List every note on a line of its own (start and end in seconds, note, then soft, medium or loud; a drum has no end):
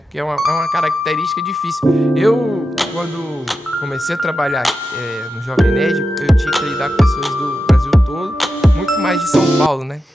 0.38 0.44 C#6 medium
0.45 1.81 D6 medium
1.82 5.54 D3 medium
1.82 5.55 C4 medium
1.82 5.56 E4 medium
1.82 3.21 G6 loud
1.87 5.57 F4 medium
2.79 clap loud
3.49 clap medium
3.66 3.72 E6 medium
3.73 4.18 F6 medium
4.20 5.64 F6 medium
4.66 clap loud
5.57 9.29 G3 medium
5.57 9.30 F4 medium
5.57 9.31 A4 medium
5.57 6.42 G6 loud
5.57 kick loud
5.57 swell medium
5.62 9.32 A#4 medium
6.29 kick medium
6.47 6.53 F6 medium
6.54 7.02 E6 medium
6.54 clap loud
6.99 8.84 D6 medium
6.99 kick medium
7.24 clap medium
7.69 kick medium
7.93 kick medium
8.41 clap loud
8.64 kick medium
8.88 9.66 E6 medium
9.33 9.66 D3 medium
9.33 9.66 C4 medium
9.33 9.66 E4 medium
9.33 9.66 F4 loud
9.33 closed hi-hat medium
9.33 crash medium
9.33 downlifter medium